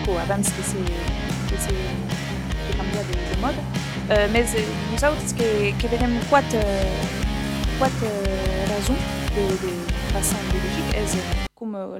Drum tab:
CC |----------------|----------------|----------------|----------------|
HH |o---o---o---o---|o---o---o---o---|o---o---o---o---|o---o---o---o---|
SD |----o-------o---|----o-------o--o|----o-------o---|----o-------o---|
BD |o-------o-o---o-|o-------o-o---o-|o-------o-o-----|o-------o-o-----|

CC |x---------------|----------------|----------------|
HH |--o-o---o-o-o-o-|o-o-o-o-o---o-o-|o-o-o-o-o-o-o-o-|
SD |----o-------o---|----o--o----o---|----o-------o---|
BD |o-o---o---o-----|o-o---o---o-----|o-o---o---o---o-|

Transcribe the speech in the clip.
quoi avant de ces de ces de cambiar de, de mode? Euh, mais euh, nous autres que que quatre quatre raisons de, de passer en biologique? Est comme